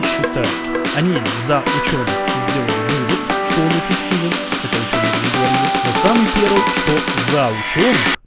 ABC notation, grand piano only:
X:1
M:4/4
L:1/8
Q:1/4=147
K:Em
V:1 name="Grand piano"
[Ee]8 | [B,B] z [G,G]3 [A,A]3 | [G,G]8 | [Ee] z [Gg]3 [Aa]3 |
[Bb]8 |]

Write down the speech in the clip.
считают. Они за ученых сделали вывод, что он эффективен, хотя ученые этого не говорили. Но самый перл, что за ученых